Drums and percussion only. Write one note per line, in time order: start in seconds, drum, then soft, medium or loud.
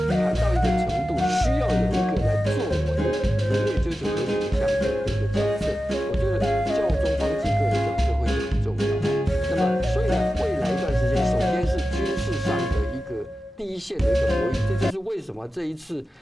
0.10 snare soft
0.34 snare soft
0.63 snare soft
0.88 snare soft
1.17 snare soft
1.29 snare soft
1.41 kick medium
1.68 snare soft
1.93 snare soft
2.17 kick medium
2.45 snare soft
2.58 snare soft
2.71 snare soft
2.85 snare soft
3.12 snare soft
3.23 kick medium
3.23 snare soft
3.38 snare soft
3.53 snare soft
3.66 snare soft
3.77 kick medium
3.90 snare soft
4.04 snare soft
4.16 snare soft
4.28 snare soft
4.40 snare soft
4.52 kick medium
4.67 snare soft
4.81 snare soft
5.06 snare soft
5.36 snare soft
5.61 snare soft
5.90 snare soft
6.14 kick medium
6.42 snare soft
6.66 snare soft
6.90 kick medium
7.04 snare soft
7.19 snare soft
7.44 snare soft
7.73 snare soft
7.98 snare soft
8.27 snare soft
8.39 snare soft
8.52 kick medium
8.79 snare soft
9.04 snare soft
9.27 kick medium
9.43 snare soft
9.57 snare soft
9.82 snare soft
10.11 snare soft
10.35 snare soft
10.64 snare soft
10.76 snare soft
10.88 kick medium
11.15 snare soft
11.39 snare soft
11.63 kick medium
11.77 snare soft
11.91 snare soft
12.04 snare soft
12.17 snare soft
12.31 snare soft
12.45 snare soft
12.58 snare soft
12.71 kick medium
12.71 snare soft
13.99 kick medium
14.14 snare soft
14.28 snare soft
14.53 snare soft
14.81 snare soft